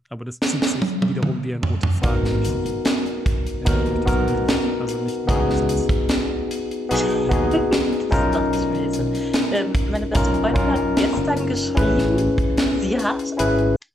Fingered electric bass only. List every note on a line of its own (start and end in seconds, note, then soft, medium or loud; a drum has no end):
2.04 2.54 G#1 medium
3.67 4.00 D#2 medium
4.08 4.24 B1 medium
5.29 5.79 C#2 medium
6.91 7.24 B1 medium
7.32 7.48 D#2 medium
8.12 8.96 B1 medium
10.15 10.49 B1 medium
10.56 10.73 F#2 medium
10.97 muted fingered electric bass stroke soft
11.17 11.50 F#1 medium
11.77 12.28 A1 medium
13.40 13.73 G#1 medium